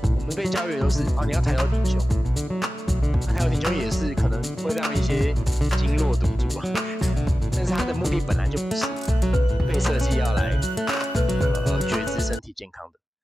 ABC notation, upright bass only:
X:1
M:4/4
L:1/16
Q:"Swing 16ths" 1/4=116
K:Bm
V:1 name="Upright bass" clef=bass
B,,, z4 z B,,,4 B,,,6- | B,,,2 z4 B,,,4- B,,, F,,,4- F,,, | B,,, z4 z B,,,4 B,,,6- | B,,,2 z4 B,,,2 F,,,4 E,, z F,,, z |
B,,, z4 z B,,,4 B,,,6- | B,,,2 z4 B,,,4- B,,, F,,,4- F,,, |]